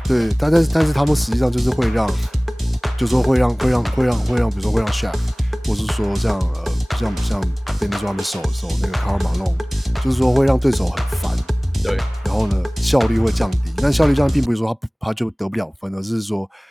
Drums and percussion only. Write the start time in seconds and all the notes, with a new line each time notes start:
0.05 kick, closed hi-hat, open hi-hat
0.19 snare
0.31 kick, closed hi-hat
0.45 closed hi-hat
0.56 cross-stick, closed hi-hat, open hi-hat
0.70 closed hi-hat
0.81 kick, snare, clap, closed hi-hat
0.95 cross-stick, closed hi-hat
1.07 closed hi-hat, open hi-hat
1.21 closed hi-hat
1.32 kick, cross-stick, closed hi-hat
1.46 closed hi-hat
1.58 closed hi-hat, open hi-hat
1.72 kick, cross-stick, closed hi-hat
1.83 kick, snare, clap, closed hi-hat
1.97 closed hi-hat
2.08 cross-stick, closed hi-hat, open hi-hat
2.23 closed hi-hat
2.34 kick, closed hi-hat
2.48 cross-stick, closed hi-hat
2.59 closed hi-hat, open hi-hat
2.73 closed hi-hat
2.85 kick, cross-stick, snare, clap, closed hi-hat
2.99 snare, closed hi-hat
3.10 closed hi-hat, open hi-hat
3.24 cross-stick, closed hi-hat
3.36 kick, closed hi-hat
3.50 closed hi-hat
3.61 cross-stick, clap, closed hi-hat, open hi-hat
3.75 kick, closed hi-hat
3.87 kick, snare, clap, closed hi-hat
4.00 cross-stick, closed hi-hat
4.12 closed hi-hat, open hi-hat
4.26 snare, closed hi-hat
4.37 kick, cross-stick, closed hi-hat
4.51 closed hi-hat
4.63 closed hi-hat, open hi-hat
4.77 cross-stick, closed hi-hat
4.88 kick, snare, clap, closed hi-hat
5.02 closed hi-hat
5.14 cross-stick, closed hi-hat, open hi-hat
5.28 closed hi-hat
5.39 kick, closed hi-hat
5.53 cross-stick, closed hi-hat
5.64 closed hi-hat, open hi-hat
5.79 kick, closed hi-hat
5.89 kick, cross-stick, snare, clap, closed hi-hat
6.04 closed hi-hat
6.15 closed hi-hat, open hi-hat
6.29 cross-stick, closed hi-hat
6.41 kick, closed hi-hat
6.55 closed hi-hat
6.66 cross-stick, closed hi-hat, open hi-hat
6.80 closed hi-hat
6.91 kick, snare, clap, closed hi-hat
7.05 cross-stick, snare, closed hi-hat
7.17 snare, closed hi-hat, open hi-hat
7.31 closed hi-hat
7.42 kick, cross-stick, closed hi-hat
7.57 closed hi-hat
7.68 clap, closed hi-hat, open hi-hat
7.82 kick, cross-stick, closed hi-hat
7.93 snare, clap, closed hi-hat
8.07 closed hi-hat
8.19 cross-stick, snare, closed hi-hat, open hi-hat
8.32 snare, closed hi-hat
8.44 kick, cross-stick, closed hi-hat, crash
8.58 closed hi-hat
8.70 closed hi-hat, open hi-hat
8.84 cross-stick, closed hi-hat
8.95 kick, snare, clap, closed hi-hat
9.09 closed hi-hat, mid tom
9.20 cross-stick, closed hi-hat, open hi-hat
9.34 closed hi-hat
9.46 kick, closed hi-hat
9.60 cross-stick, closed hi-hat
9.71 closed hi-hat, open hi-hat
9.85 closed hi-hat
9.97 kick, cross-stick, snare, clap, closed hi-hat
10.11 closed hi-hat, mid tom
10.22 kick, closed hi-hat, open hi-hat
10.36 cross-stick, closed hi-hat
10.48 kick, closed hi-hat
10.62 closed hi-hat
10.73 cross-stick, closed hi-hat, mid tom, open hi-hat
10.87 closed hi-hat
10.98 kick, snare, clap, closed hi-hat
11.12 cross-stick, snare, closed hi-hat, mid tom
11.23 closed hi-hat, open hi-hat
11.38 closed hi-hat
11.49 kick, cross-stick, closed hi-hat
11.63 closed hi-hat, mid tom
11.74 closed hi-hat, mid tom, open hi-hat
11.89 cross-stick, closed hi-hat
12.00 kick, snare, clap, closed hi-hat
12.14 closed hi-hat
12.26 kick, cross-stick, closed hi-hat, open hi-hat
12.39 snare, closed hi-hat
12.51 kick, closed hi-hat
12.65 cross-stick, closed hi-hat
12.76 closed hi-hat, open hi-hat
12.90 closed hi-hat
13.01 kick, cross-stick, snare, clap, closed hi-hat
13.16 closed hi-hat, mid tom
13.27 closed hi-hat, open hi-hat
13.41 cross-stick, closed hi-hat
13.52 kick, closed hi-hat
13.67 closed hi-hat
13.78 cross-stick, closed hi-hat, open hi-hat
13.92 closed hi-hat
14.03 kick, snare, clap, closed hi-hat
14.17 cross-stick, closed hi-hat, mid tom
14.29 kick, closed hi-hat, open hi-hat
14.43 closed hi-hat